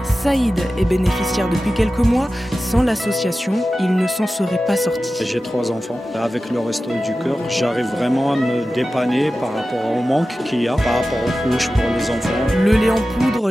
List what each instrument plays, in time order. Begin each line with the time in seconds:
Already playing: clean electric guitar B2 F#3 B3 D#4 F#4, mandolin A3 F#4, twelve-string acoustic guitar B3 D#4 F#4, tonewheel organ D#4 B4 F#5 B5
0.09 fingered electric bass B1, kick, ride bell, shaker
0.34 fingered electric bass B1, shaker
0.57 fingered electric bass B1, twelve-string acoustic guitar F#3 B3 D#4 F#4, snare, ride bell, shaker
0.81 fingered electric bass B1, twelve-string acoustic guitar B3 D#4 F#4, kick
1.06 fingered electric bass B1, twelve-string acoustic guitar B2 F#3 B3 D#4 F#4, kick, ride bell, shaker
1.29 fingered electric bass B1, twelve-string acoustic guitar B3 D#4 F#4, shaker
1.55 fingered electric bass B1, twelve-string acoustic guitar F#3 B3 D#4 F#4, snare, ride bell, shaker
1.79 fingered electric bass B1, twelve-string acoustic guitar B3 D#4 F#4, kick, snare, shaker
2.03 fingered electric bass B1, kick, ride bell, shaker
2.28 fingered electric bass B1, shaker
2.51 fingered electric bass B1, twelve-string acoustic guitar F#3 B3 D#4 F#4, snare, ride bell, shaker
2.76 fingered electric bass D#2, twelve-string acoustic guitar B3 D#4 F#4, kick, shaker
3.00 twelve-string acoustic guitar E2 B2 E3 B3 E4 G#4, tonewheel organ G#4 B4 E5 B5, electric slide guitar E5
3.26 twelve-string acoustic guitar E3 B3 E4 G#4
3.50 twelve-string acoustic guitar E2 B2 E3 B3 E4 G#4
3.72 twelve-string acoustic guitar E3 B3 E4 G#4, electric slide guitar F#5
3.98 twelve-string acoustic guitar E3 B3 E4 G#4, electric slide guitar E5
4.22 twelve-string acoustic guitar E3 B3 E4 G#4, electric slide guitar D#5
4.46 twelve-string acoustic guitar E2 B2 E3 B3 E4 G#4, electric slide guitar C#5
4.72 electric slide guitar B4
4.95 twelve-string acoustic guitar B2 F#3 B3 D#4 F#4, tonewheel organ F#4 D#5
5.18 twelve-string acoustic guitar B3 D#4 F#4
5.43 twelve-string acoustic guitar B2 F#3 B3 D#4 F#4
5.68 twelve-string acoustic guitar A3 D4 F#4, tonewheel organ A4 D5 A5
5.92 twelve-string acoustic guitar D3 A3 D4 F#4
6.15 twelve-string acoustic guitar A3 D4 F#4
6.40 twelve-string acoustic guitar D3 A3 D4 F#4
6.89 twelve-string acoustic guitar E2 B2 E3 G#3 B3 G#4, tonewheel organ G#4 B4 E5 B5, electric slide guitar E5
7.13 twelve-string acoustic guitar E3 G#3 B3 G#4
7.37 twelve-string acoustic guitar E2 B2 E3 G#3 B3 G#4
7.61 twelve-string acoustic guitar E3 G#3 B3 G#4, electric slide guitar F#5
7.85 twelve-string acoustic guitar E3 G#3 B3 G#4
8.10 twelve-string acoustic guitar E3 G#3 B3 G#4
8.35 twelve-string acoustic guitar E2 B2 E3 G#3 B3 G#4, electric slide guitar E5
8.83 twelve-string acoustic guitar B2 F#3 B3 D#4 F#4, tonewheel organ F#4 D#5 B5, electric slide guitar F#5
9.07 twelve-string acoustic guitar B3 D#4 F#4, electric slide guitar G#5
9.32 twelve-string acoustic guitar B2 F#3 B3 D#4 F#4
9.55 twelve-string acoustic guitar A3 D4 F#4, tonewheel organ F#4 A4 D5 A5, electric slide guitar F#5
9.80 twelve-string acoustic guitar D3 A3 D4 F#4
10.04 twelve-string acoustic guitar A3 D4 F#4
10.28 twelve-string acoustic guitar D3 A3 D4 F#4
10.77 fingered electric bass E1, twelve-string acoustic guitar E2 B2 E3 G#3 B3 G#4, tonewheel organ G#4 B4 E5 B5, electric slide guitar E5, kick, crash, shaker
10.81 clean electric guitar E4
11.01 fingered electric bass E1, twelve-string acoustic guitar E3 G#3 B3 G#4, clean electric guitar E4, ride, shaker
11.16 snare
11.25 fingered electric bass E1, twelve-string acoustic guitar E2 B2 E3 G#3 B3 G#4, clean electric guitar E4, snare, ride, shaker
11.51 fingered electric bass E1, clean electric guitar E2 B2 E4, twelve-string acoustic guitar E3 G#3 B3 G#4, electric slide guitar F#5, ride, shaker
11.74 fingered electric bass E1, twelve-string acoustic guitar E3 G#3 B3 G#4, clean electric guitar E4, electric slide guitar E5, kick, ride, shaker
11.98 fingered electric bass E1, twelve-string acoustic guitar G#3 B3 G#4, clean electric guitar E4, ride, shaker
12.03 twelve-string acoustic guitar E3
12.12 shaker
12.23 fingered electric bass E1, twelve-string acoustic guitar E2 B2 E3 G#3 B3 G#4, clean electric guitar E4, electric slide guitar C#5, snare, ride, shaker
12.46 clean electric guitar E3 B3 E4 G#4, kick, ride, shaker
12.51 electric slide guitar B4
12.72 fingered electric bass B1, twelve-string acoustic guitar B2 F#3 B3 D#4 F#4, tonewheel organ F#4 D#5, kick, ride, shaker
12.96 fingered electric bass B1, twelve-string acoustic guitar B3 D#4 F#4, ride, shaker
13.09 snare
13.20 fingered electric bass D#2, twelve-string acoustic guitar B2 F#3 B3 D#4 F#4, snare, ride, shaker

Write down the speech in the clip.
Saïd est bénéficiaire depuis quelques mois. Sans l'association, il ne s'en serait pas sorti. J'ai trois enfants. Avec le resto du cœur, j'arrive vraiment à me dépanner par rapport au manque qu'il y a, par rapport aux couches pour les enfants. Le lait en poudre,